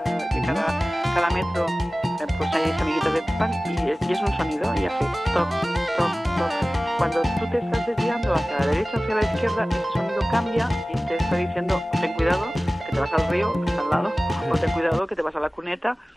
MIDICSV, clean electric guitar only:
0, 0, Header, 1, 3, 480
1, 0, Start_track
1, 0, Key_signature, -1, "major"
1, 0, Tempo, 495458
1, 1258, Time_signature, 4, 2, 24, 8
1, 14527, End_track
2, 0, Start_track
2, 0, Title_t, "Clean electric guitar"
2, 0, Program_c, 0, 27
2, 62, Note_on_c, 0, 77, 71
2, 161, Note_off_c, 0, 77, 0
2, 187, Note_on_c, 0, 79, 66
2, 282, Note_off_c, 0, 79, 0
2, 305, Note_on_c, 0, 81, 90
2, 403, Note_off_c, 0, 81, 0
2, 423, Note_on_c, 0, 77, 70
2, 520, Note_off_c, 0, 77, 0
2, 666, Note_on_c, 0, 81, 70
2, 761, Note_off_c, 0, 81, 0
2, 783, Note_on_c, 0, 77, 75
2, 882, Note_off_c, 0, 77, 0
2, 902, Note_on_c, 0, 79, 70
2, 999, Note_off_c, 0, 79, 0
2, 1141, Note_on_c, 0, 77, 68
2, 1238, Note_off_c, 0, 77, 0
2, 1256, Note_on_c, 0, 82, 94
2, 1357, Note_off_c, 0, 82, 0
2, 1383, Note_on_c, 0, 84, 73
2, 1479, Note_off_c, 0, 84, 0
2, 1497, Note_on_c, 0, 76, 72
2, 1598, Note_off_c, 0, 76, 0
2, 1624, Note_on_c, 0, 82, 76
2, 1719, Note_off_c, 0, 82, 0
2, 1866, Note_on_c, 0, 76, 67
2, 1961, Note_off_c, 0, 76, 0
2, 1975, Note_on_c, 0, 82, 75
2, 2076, Note_off_c, 0, 82, 0
2, 2218, Note_on_c, 0, 77, 90
2, 2318, Note_off_c, 0, 77, 0
2, 2341, Note_on_c, 0, 79, 68
2, 2437, Note_off_c, 0, 79, 0
2, 2454, Note_on_c, 0, 82, 85
2, 2556, Note_off_c, 0, 82, 0
2, 2576, Note_on_c, 0, 77, 64
2, 2675, Note_off_c, 0, 77, 0
2, 2818, Note_on_c, 0, 82, 72
2, 2916, Note_off_c, 0, 82, 0
2, 3057, Note_on_c, 0, 77, 74
2, 3155, Note_off_c, 0, 77, 0
2, 3173, Note_on_c, 0, 77, 86
2, 3275, Note_off_c, 0, 77, 0
2, 3299, Note_on_c, 0, 79, 74
2, 3396, Note_off_c, 0, 79, 0
2, 3415, Note_on_c, 0, 81, 77
2, 3516, Note_off_c, 0, 81, 0
2, 3538, Note_on_c, 0, 77, 73
2, 3635, Note_off_c, 0, 77, 0
2, 4009, Note_on_c, 0, 79, 70
2, 4110, Note_off_c, 0, 79, 0
2, 4133, Note_on_c, 0, 81, 92
2, 4234, Note_off_c, 0, 81, 0
2, 4256, Note_on_c, 0, 77, 70
2, 4353, Note_off_c, 0, 77, 0
2, 4500, Note_on_c, 0, 81, 73
2, 4595, Note_off_c, 0, 81, 0
2, 4612, Note_on_c, 0, 77, 81
2, 4713, Note_off_c, 0, 77, 0
2, 4738, Note_on_c, 0, 79, 72
2, 4834, Note_off_c, 0, 79, 0
2, 4980, Note_on_c, 0, 77, 69
2, 5075, Note_off_c, 0, 77, 0
2, 5099, Note_on_c, 0, 82, 94
2, 5197, Note_off_c, 0, 82, 0
2, 5219, Note_on_c, 0, 84, 76
2, 5315, Note_off_c, 0, 84, 0
2, 5340, Note_on_c, 0, 76, 73
2, 5437, Note_off_c, 0, 76, 0
2, 5459, Note_on_c, 0, 82, 77
2, 5554, Note_off_c, 0, 82, 0
2, 5699, Note_on_c, 0, 76, 71
2, 5794, Note_off_c, 0, 76, 0
2, 5812, Note_on_c, 0, 82, 77
2, 5912, Note_off_c, 0, 82, 0
2, 6179, Note_on_c, 0, 79, 71
2, 6274, Note_off_c, 0, 79, 0
2, 6299, Note_on_c, 0, 82, 86
2, 6396, Note_off_c, 0, 82, 0
2, 6424, Note_on_c, 0, 77, 70
2, 6516, Note_off_c, 0, 77, 0
2, 6658, Note_on_c, 0, 82, 78
2, 6752, Note_off_c, 0, 82, 0
2, 6897, Note_on_c, 0, 79, 71
2, 6992, Note_off_c, 0, 79, 0
2, 7022, Note_on_c, 0, 81, 96
2, 7117, Note_off_c, 0, 81, 0
2, 7142, Note_on_c, 0, 77, 75
2, 7234, Note_off_c, 0, 77, 0
2, 7503, Note_on_c, 0, 77, 79
2, 7597, Note_off_c, 0, 77, 0
2, 7740, Note_on_c, 0, 81, 81
2, 7835, Note_off_c, 0, 81, 0
2, 7863, Note_on_c, 0, 77, 76
2, 7955, Note_off_c, 0, 77, 0
2, 7978, Note_on_c, 0, 72, 84
2, 8074, Note_off_c, 0, 72, 0
2, 8102, Note_on_c, 0, 81, 75
2, 8194, Note_off_c, 0, 81, 0
2, 8223, Note_on_c, 0, 77, 83
2, 8317, Note_off_c, 0, 77, 0
2, 8343, Note_on_c, 0, 69, 68
2, 8434, Note_off_c, 0, 69, 0
2, 8578, Note_on_c, 0, 77, 76
2, 8671, Note_off_c, 0, 77, 0
2, 8695, Note_on_c, 0, 69, 74
2, 8792, Note_off_c, 0, 69, 0
2, 8817, Note_on_c, 0, 81, 79
2, 8910, Note_off_c, 0, 81, 0
2, 8932, Note_on_c, 0, 76, 98
2, 9030, Note_off_c, 0, 76, 0
2, 9057, Note_on_c, 0, 72, 74
2, 9150, Note_off_c, 0, 72, 0
2, 9175, Note_on_c, 0, 84, 84
2, 9272, Note_off_c, 0, 84, 0
2, 9417, Note_on_c, 0, 72, 79
2, 9513, Note_off_c, 0, 72, 0
2, 9535, Note_on_c, 0, 84, 84
2, 9629, Note_off_c, 0, 84, 0
2, 9652, Note_on_c, 0, 76, 78
2, 9750, Note_off_c, 0, 76, 0
2, 9775, Note_on_c, 0, 72, 73
2, 9869, Note_off_c, 0, 72, 0
2, 9899, Note_on_c, 0, 82, 101
2, 9994, Note_off_c, 0, 82, 0
2, 10135, Note_on_c, 0, 70, 82
2, 10232, Note_off_c, 0, 70, 0
2, 10379, Note_on_c, 0, 77, 84
2, 10474, Note_off_c, 0, 77, 0
2, 10731, Note_on_c, 0, 77, 77
2, 10827, Note_off_c, 0, 77, 0
2, 10853, Note_on_c, 0, 81, 101
2, 10951, Note_off_c, 0, 81, 0
2, 10968, Note_on_c, 0, 77, 75
2, 11066, Note_off_c, 0, 77, 0
2, 11328, Note_on_c, 0, 77, 79
2, 11428, Note_off_c, 0, 77, 0
2, 11570, Note_on_c, 0, 81, 83
2, 11670, Note_off_c, 0, 81, 0
2, 11692, Note_on_c, 0, 77, 71
2, 11789, Note_off_c, 0, 77, 0
2, 11810, Note_on_c, 0, 69, 86
2, 11910, Note_off_c, 0, 69, 0
2, 11935, Note_on_c, 0, 81, 78
2, 12031, Note_off_c, 0, 81, 0
2, 12045, Note_on_c, 0, 77, 82
2, 12148, Note_off_c, 0, 77, 0
2, 12412, Note_on_c, 0, 77, 74
2, 12510, Note_off_c, 0, 77, 0
2, 12527, Note_on_c, 0, 69, 75
2, 12629, Note_off_c, 0, 69, 0
2, 12649, Note_on_c, 0, 81, 74
2, 12748, Note_off_c, 0, 81, 0
2, 12765, Note_on_c, 0, 76, 88
2, 12868, Note_off_c, 0, 76, 0
2, 12888, Note_on_c, 0, 72, 72
2, 12988, Note_off_c, 0, 72, 0
2, 13005, Note_on_c, 0, 84, 79
2, 13109, Note_off_c, 0, 84, 0
2, 13249, Note_on_c, 0, 72, 78
2, 13352, Note_off_c, 0, 72, 0
2, 13370, Note_on_c, 0, 84, 79
2, 13470, Note_off_c, 0, 84, 0
2, 13613, Note_on_c, 0, 72, 72
2, 13712, Note_off_c, 0, 72, 0
2, 13731, Note_on_c, 0, 82, 96
2, 13833, Note_off_c, 0, 82, 0
2, 13969, Note_on_c, 0, 70, 80
2, 14073, Note_off_c, 0, 70, 0
2, 14209, Note_on_c, 0, 77, 81
2, 14313, Note_off_c, 0, 77, 0
2, 14527, End_track
3, 0, Start_track
3, 0, Title_t, "Muted clean electric guitar strokes"
3, 6056, Note_on_c, 9, 29, 92
3, 6153, Note_off_c, 9, 29, 0
3, 13486, Note_on_c, 9, 29, 78
3, 13583, Note_off_c, 9, 29, 0
3, 14527, End_track
0, 0, End_of_file